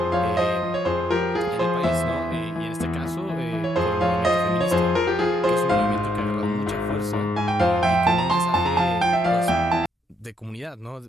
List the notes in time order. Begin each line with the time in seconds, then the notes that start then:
Already playing: F2 F3 G#4 C5
0.12 F3 C#5 F5
0.37 F3 C5 D#5
0.62 F3
0.74 C#5
0.85 F2 F3 G#4 C5
1.11 F3 G4 A#4
1.35 F3 F4 G#4
1.59 F3 G#4 C5
1.83 E2 E3 C5 E5
2.08 E3
2.32 E3
2.56 E3
2.80 E2 E3
3.05 E3
3.29 E3
3.53 E3
3.64 C#5
3.76 F2 F3 G#4 C5
4.01 F3 C#5 F5
4.25 F3 C5 D#5
4.49 F3
4.61 C#5
4.71 F2 F3 G#4 C5
4.95 F3 A#4
5.07 G4
5.19 F3 F4 G#4
5.44 F3 G#4 C5
5.69 G#1 G#2 C5 F5
5.95 G#2
6.18 G#2
6.43 G#2
6.66 G#1 G#2
6.90 G#2
7.13 G#2
7.36 G#2 G#5
7.48 G5
7.60 F2 F3 C5 F5
7.83 F3 E5 G5
8.07 F3 A5
8.18 A#5
8.30 F3 A5 C6
8.54 F2 F3 A5
8.66 A#5
8.77 F3 F5 A5
9.01 F3 G5
9.13 E5
9.24 F3 D5 F5
9.48 E2 E3 E5 G5
9.71 E3 A5